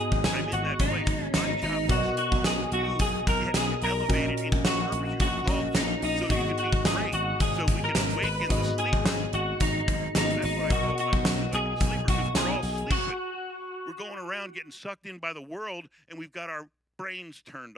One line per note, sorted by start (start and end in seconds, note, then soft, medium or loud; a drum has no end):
0.00 0.48 G#2 medium
0.00 1.85 B3 medium
0.00 1.85 F#4 medium
0.00 0.23 G#4 medium
0.00 1.86 G#4 medium
0.00 1.86 D#5 medium
0.12 0.21 G#1 medium
0.12 kick medium
0.24 0.44 G#1 medium
0.24 0.53 G#4 loud
0.24 snare loud
0.24 closed hi-hat medium
0.24 tambourine medium
0.52 0.72 G#1 medium
0.52 0.81 F#4 loud
0.52 closed hi-hat medium
0.79 0.99 G#1 medium
0.79 1.24 D#4 medium
0.79 kick medium
0.79 closed hi-hat medium
1.07 1.27 G#1 medium
1.07 kick loud
1.07 closed hi-hat medium
1.24 1.34 C#4 medium
1.34 1.55 G#1 medium
1.34 1.61 D#4 medium
1.34 snare loud
1.34 closed hi-hat medium
1.34 tambourine medium
1.62 1.89 G#1 loud
1.62 1.91 D#4 medium
1.62 open hi-hat medium
1.88 2.09 B1 loud
1.88 2.68 B2 medium
1.88 4.05 B3 medium
1.88 4.06 F#4 medium
1.88 2.17 F#4 loud
1.88 4.06 A#4 medium
1.88 1.97 D5 soft
1.88 kick loud
1.88 closed hi-hat medium
1.97 4.10 D#5 medium
2.17 2.45 F#4 medium
2.17 closed hi-hat medium
2.32 2.41 B1 loud
2.32 kick medium
2.44 2.64 B1 medium
2.44 2.71 G#4 loud
2.44 snare loud
2.44 closed hi-hat medium
2.44 tambourine medium
2.72 2.92 B1 loud
2.72 3.00 F#4 medium
2.72 closed hi-hat medium
2.99 3.20 B1 medium
2.99 3.26 G#4 loud
2.99 kick medium
2.99 closed hi-hat medium
3.27 3.47 B1 medium
3.27 3.54 A#4 medium
3.27 kick medium
3.27 closed hi-hat medium
3.54 3.74 B1 medium
3.54 3.83 G#4 medium
3.54 snare medium
3.54 closed hi-hat medium
3.54 tambourine medium
3.82 4.02 B1 medium
3.82 4.66 A#4 loud
3.82 open hi-hat medium
4.08 4.29 A#1 loud
4.08 4.88 A#2 medium
4.08 5.44 C#4 medium
4.08 5.45 F#4 medium
4.08 5.45 A#4 medium
4.08 5.45 D#5 medium
4.08 kick loud
4.08 closed hi-hat medium
4.37 closed hi-hat medium
4.52 4.61 A#1 loud
4.52 kick medium
4.65 4.85 A#1 medium
4.65 5.20 F#4 medium
4.65 snare loud
4.65 closed hi-hat medium
4.65 tambourine medium
4.92 5.12 A#1 loud
4.92 closed hi-hat medium
5.20 5.40 A#1 loud
5.20 5.77 F#4 medium
5.20 kick medium
5.20 closed hi-hat medium
5.47 5.67 A#1 medium
5.47 6.30 C#4 soft
5.47 6.29 F#4 soft
5.47 6.30 A#4 soft
5.47 6.30 D#5 medium
5.47 kick loud
5.47 closed hi-hat medium
5.75 5.95 A#1 medium
5.75 6.01 D#4 medium
5.75 snare loud
5.75 closed hi-hat medium
5.75 tambourine medium
6.02 6.22 A#1 loud
6.02 6.29 D#4 medium
6.02 open hi-hat medium
6.29 6.50 G#1 loud
6.29 7.09 G#2 medium
6.29 6.37 A#3 soft
6.29 8.46 F#4 medium
6.29 6.58 F#4 medium
6.29 8.46 G#4 medium
6.29 8.47 D#5 medium
6.29 kick loud
6.29 closed hi-hat loud
6.36 8.48 B3 medium
6.58 6.86 F#4 medium
6.58 closed hi-hat medium
6.73 6.82 G#1 loud
6.73 kick medium
6.85 7.05 G#1 medium
6.85 7.13 G#4 medium
6.85 snare loud
6.85 closed hi-hat medium
6.85 tambourine medium
7.12 7.32 G#1 loud
7.12 7.41 F#4 medium
7.12 closed hi-hat medium
7.40 7.60 G#1 medium
7.40 7.84 G#4 medium
7.40 kick medium
7.40 closed hi-hat medium
7.68 7.88 G#1 medium
7.68 kick loud
7.68 closed hi-hat medium
7.84 8.23 A#4 medium
7.95 8.15 G#1 loud
7.95 snare medium
7.95 closed hi-hat medium
7.95 tambourine medium
8.10 closed hi-hat medium
8.22 8.43 G#1 loud
8.22 8.78 B4 loud
8.22 open hi-hat medium
8.49 8.70 G#1 loud
8.49 9.29 G#2 medium
8.49 10.12 B3 medium
8.49 10.12 F#4 medium
8.49 10.12 G#4 medium
8.49 10.13 D#5 medium
8.49 kick loud
8.49 closed hi-hat medium
8.78 9.29 G#4 medium
8.78 closed hi-hat medium
8.93 9.02 G#1 loud
8.93 kick medium
9.05 9.25 G#1 medium
9.05 snare loud
9.05 closed hi-hat medium
9.05 tambourine medium
9.33 9.53 G#1 medium
9.33 9.62 F#4 medium
9.33 closed hi-hat medium
9.60 9.80 G#1 loud
9.60 10.16 D#4 medium
9.60 kick medium
9.60 closed hi-hat medium
9.88 10.08 G#1 medium
9.88 kick medium
9.88 closed hi-hat medium
10.15 10.35 G#1 medium
10.15 10.22 A#3 soft
10.15 10.42 D#4 medium
10.15 10.69 F#4 soft
10.15 10.71 G#4 soft
10.15 10.70 D#5 medium
10.15 snare loud
10.15 closed hi-hat medium
10.15 tambourine medium
10.22 10.68 B3 soft
10.30 closed hi-hat medium
10.42 10.71 G#1 loud
10.42 10.69 D#4 medium
10.42 open hi-hat medium
10.69 10.90 B1 loud
10.69 11.49 B2 medium
10.69 12.86 B3 medium
10.69 12.86 F#4 medium
10.69 10.97 F#4 medium
10.69 12.87 A#4 medium
10.69 12.87 D#5 medium
10.69 kick loud
10.69 closed hi-hat loud
10.98 11.50 F#4 medium
10.98 closed hi-hat medium
11.13 11.22 B1 loud
11.13 kick medium
11.25 11.45 B1 medium
11.25 snare loud
11.25 closed hi-hat medium
11.25 tambourine medium
11.53 11.73 B1 loud
11.53 12.09 G#4 medium
11.53 closed hi-hat medium
11.80 12.01 B1 loud
11.80 kick loud
11.80 closed hi-hat medium
12.08 12.28 B1 medium
12.08 12.36 F#4 medium
12.08 kick loud
12.08 closed hi-hat medium
12.35 12.55 B1 medium
12.35 12.91 G#4 medium
12.35 snare loud
12.35 closed hi-hat loud
12.35 tambourine medium
12.63 12.83 B1 medium
12.63 open hi-hat medium
12.78 closed hi-hat soft
12.90 14.52 F#4 medium
12.90 kick loud
12.90 crash medium